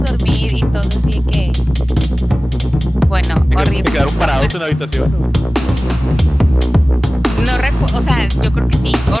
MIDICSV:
0, 0, Header, 1, 3, 480
1, 0, Start_track
1, 0, Key_signature, 2, "minor"
1, 0, Tempo, 422535
1, 1513, Time_signature, 4, 2, 24, 8
1, 10418, End_track
2, 0, Start_track
2, 0, Title_t, "Wobble bass"
2, 0, Program_c, 0, 39
2, 0, Note_on_c, 0, 35, 88
2, 3416, Note_off_c, 0, 35, 0
2, 3433, Note_on_c, 0, 35, 94
2, 3898, Note_off_c, 0, 35, 0
2, 3913, Note_on_c, 0, 35, 95
2, 4378, Note_off_c, 0, 35, 0
2, 4393, Note_on_c, 0, 33, 99
2, 5098, Note_off_c, 0, 33, 0
2, 5594, Note_on_c, 0, 35, 94
2, 7019, Note_off_c, 0, 35, 0
2, 7033, Note_on_c, 0, 38, 100
2, 7258, Note_off_c, 0, 38, 0
2, 7273, Note_on_c, 0, 35, 96
2, 7738, Note_off_c, 0, 35, 0
2, 7753, Note_on_c, 0, 35, 95
2, 8219, Note_off_c, 0, 35, 0
2, 8234, Note_on_c, 0, 33, 97
2, 8939, Note_off_c, 0, 33, 0
2, 8954, Note_on_c, 0, 35, 100
2, 9899, Note_off_c, 0, 35, 0
2, 9914, Note_on_c, 0, 35, 94
2, 10418, Note_off_c, 0, 35, 0
2, 10418, End_track
3, 0, Start_track
3, 0, Title_t, "Drums"
3, 74, Note_on_c, 9, 42, 76
3, 188, Note_off_c, 9, 42, 0
3, 222, Note_on_c, 9, 42, 34
3, 313, Note_off_c, 9, 42, 0
3, 313, Note_on_c, 9, 42, 47
3, 318, Note_on_c, 9, 63, 83
3, 319, Note_on_c, 9, 64, 78
3, 363, Note_off_c, 9, 42, 0
3, 363, Note_on_c, 9, 42, 63
3, 393, Note_off_c, 9, 42, 0
3, 393, Note_on_c, 9, 42, 76
3, 431, Note_off_c, 9, 63, 0
3, 433, Note_off_c, 9, 64, 0
3, 506, Note_off_c, 9, 42, 0
3, 554, Note_on_c, 9, 42, 49
3, 668, Note_off_c, 9, 42, 0
3, 703, Note_on_c, 9, 64, 81
3, 710, Note_on_c, 9, 63, 65
3, 817, Note_off_c, 9, 64, 0
3, 824, Note_off_c, 9, 63, 0
3, 942, Note_on_c, 9, 42, 49
3, 1034, Note_off_c, 9, 42, 0
3, 1034, Note_on_c, 9, 42, 74
3, 1147, Note_off_c, 9, 42, 0
3, 1177, Note_on_c, 9, 63, 84
3, 1274, Note_on_c, 9, 42, 48
3, 1290, Note_off_c, 9, 63, 0
3, 1387, Note_off_c, 9, 42, 0
3, 1513, Note_on_c, 9, 42, 79
3, 1517, Note_on_c, 9, 63, 78
3, 1626, Note_off_c, 9, 42, 0
3, 1630, Note_off_c, 9, 63, 0
3, 1753, Note_on_c, 9, 42, 78
3, 1866, Note_off_c, 9, 42, 0
3, 1898, Note_on_c, 9, 63, 62
3, 1993, Note_on_c, 9, 42, 78
3, 2012, Note_off_c, 9, 63, 0
3, 2106, Note_off_c, 9, 42, 0
3, 2141, Note_on_c, 9, 42, 33
3, 2231, Note_on_c, 9, 64, 72
3, 2232, Note_off_c, 9, 42, 0
3, 2232, Note_on_c, 9, 42, 50
3, 2232, Note_on_c, 9, 63, 84
3, 2282, Note_off_c, 9, 42, 0
3, 2282, Note_on_c, 9, 42, 66
3, 2313, Note_off_c, 9, 42, 0
3, 2313, Note_on_c, 9, 42, 83
3, 2345, Note_off_c, 9, 64, 0
3, 2346, Note_off_c, 9, 63, 0
3, 2426, Note_off_c, 9, 42, 0
3, 2473, Note_on_c, 9, 42, 49
3, 2586, Note_off_c, 9, 42, 0
3, 2616, Note_on_c, 9, 63, 62
3, 2620, Note_on_c, 9, 64, 93
3, 2729, Note_off_c, 9, 63, 0
3, 2734, Note_off_c, 9, 64, 0
3, 2861, Note_on_c, 9, 42, 53
3, 2953, Note_off_c, 9, 42, 0
3, 2953, Note_on_c, 9, 42, 76
3, 3067, Note_off_c, 9, 42, 0
3, 3103, Note_on_c, 9, 63, 89
3, 3193, Note_on_c, 9, 42, 51
3, 3216, Note_off_c, 9, 63, 0
3, 3306, Note_off_c, 9, 42, 0
3, 3432, Note_on_c, 9, 36, 117
3, 3433, Note_on_c, 9, 63, 90
3, 3546, Note_off_c, 9, 36, 0
3, 3547, Note_off_c, 9, 63, 0
3, 3673, Note_on_c, 9, 42, 78
3, 3787, Note_off_c, 9, 42, 0
3, 3817, Note_on_c, 9, 63, 72
3, 3820, Note_on_c, 9, 36, 99
3, 3930, Note_off_c, 9, 63, 0
3, 3934, Note_off_c, 9, 36, 0
3, 4150, Note_on_c, 9, 63, 100
3, 4154, Note_on_c, 9, 42, 79
3, 4154, Note_on_c, 9, 64, 79
3, 4264, Note_off_c, 9, 63, 0
3, 4267, Note_off_c, 9, 42, 0
3, 4268, Note_off_c, 9, 64, 0
3, 4392, Note_on_c, 9, 38, 113
3, 4506, Note_off_c, 9, 38, 0
3, 4541, Note_on_c, 9, 42, 38
3, 4541, Note_on_c, 9, 64, 91
3, 4542, Note_on_c, 9, 63, 70
3, 4634, Note_off_c, 9, 42, 0
3, 4634, Note_on_c, 9, 42, 81
3, 4654, Note_off_c, 9, 64, 0
3, 4655, Note_off_c, 9, 63, 0
3, 4747, Note_off_c, 9, 42, 0
3, 5026, Note_on_c, 9, 63, 85
3, 5113, Note_on_c, 9, 42, 80
3, 5140, Note_off_c, 9, 63, 0
3, 5227, Note_off_c, 9, 42, 0
3, 5354, Note_on_c, 9, 63, 84
3, 5468, Note_off_c, 9, 63, 0
3, 5593, Note_on_c, 9, 42, 81
3, 5707, Note_off_c, 9, 42, 0
3, 5743, Note_on_c, 9, 63, 71
3, 5857, Note_off_c, 9, 63, 0
3, 6069, Note_on_c, 9, 63, 94
3, 6072, Note_on_c, 9, 64, 83
3, 6073, Note_on_c, 9, 42, 81
3, 6183, Note_off_c, 9, 63, 0
3, 6186, Note_off_c, 9, 64, 0
3, 6187, Note_off_c, 9, 42, 0
3, 6313, Note_on_c, 9, 38, 122
3, 6427, Note_off_c, 9, 38, 0
3, 6458, Note_on_c, 9, 63, 66
3, 6459, Note_on_c, 9, 64, 99
3, 6461, Note_on_c, 9, 42, 38
3, 6552, Note_off_c, 9, 42, 0
3, 6552, Note_on_c, 9, 42, 82
3, 6572, Note_off_c, 9, 63, 0
3, 6573, Note_off_c, 9, 64, 0
3, 6666, Note_off_c, 9, 42, 0
3, 6701, Note_on_c, 9, 38, 38
3, 6815, Note_off_c, 9, 38, 0
3, 6938, Note_on_c, 9, 63, 86
3, 7032, Note_on_c, 9, 36, 63
3, 7032, Note_on_c, 9, 42, 81
3, 7052, Note_off_c, 9, 63, 0
3, 7146, Note_off_c, 9, 36, 0
3, 7146, Note_off_c, 9, 42, 0
3, 7272, Note_on_c, 9, 63, 85
3, 7273, Note_on_c, 9, 36, 125
3, 7386, Note_off_c, 9, 36, 0
3, 7386, Note_off_c, 9, 63, 0
3, 7514, Note_on_c, 9, 42, 82
3, 7627, Note_off_c, 9, 42, 0
3, 7661, Note_on_c, 9, 36, 109
3, 7662, Note_on_c, 9, 63, 65
3, 7775, Note_off_c, 9, 36, 0
3, 7775, Note_off_c, 9, 63, 0
3, 7991, Note_on_c, 9, 64, 87
3, 7993, Note_on_c, 9, 42, 82
3, 7993, Note_on_c, 9, 63, 91
3, 8105, Note_off_c, 9, 64, 0
3, 8107, Note_off_c, 9, 42, 0
3, 8107, Note_off_c, 9, 63, 0
3, 8232, Note_on_c, 9, 38, 126
3, 8346, Note_off_c, 9, 38, 0
3, 8378, Note_on_c, 9, 64, 88
3, 8381, Note_on_c, 9, 42, 37
3, 8387, Note_on_c, 9, 63, 65
3, 8472, Note_off_c, 9, 42, 0
3, 8472, Note_on_c, 9, 42, 78
3, 8492, Note_off_c, 9, 64, 0
3, 8500, Note_off_c, 9, 63, 0
3, 8585, Note_off_c, 9, 42, 0
3, 8866, Note_on_c, 9, 63, 88
3, 8952, Note_on_c, 9, 42, 80
3, 8980, Note_off_c, 9, 63, 0
3, 9066, Note_off_c, 9, 42, 0
3, 9196, Note_on_c, 9, 63, 99
3, 9310, Note_off_c, 9, 63, 0
3, 9432, Note_on_c, 9, 42, 81
3, 9546, Note_off_c, 9, 42, 0
3, 9578, Note_on_c, 9, 63, 72
3, 9691, Note_off_c, 9, 63, 0
3, 9913, Note_on_c, 9, 42, 81
3, 9916, Note_on_c, 9, 63, 100
3, 9918, Note_on_c, 9, 64, 74
3, 10026, Note_off_c, 9, 42, 0
3, 10029, Note_off_c, 9, 63, 0
3, 10031, Note_off_c, 9, 64, 0
3, 10153, Note_on_c, 9, 38, 127
3, 10266, Note_off_c, 9, 38, 0
3, 10301, Note_on_c, 9, 42, 37
3, 10303, Note_on_c, 9, 63, 66
3, 10304, Note_on_c, 9, 64, 88
3, 10415, Note_off_c, 9, 42, 0
3, 10416, Note_off_c, 9, 63, 0
3, 10418, Note_off_c, 9, 64, 0
3, 10418, End_track
0, 0, End_of_file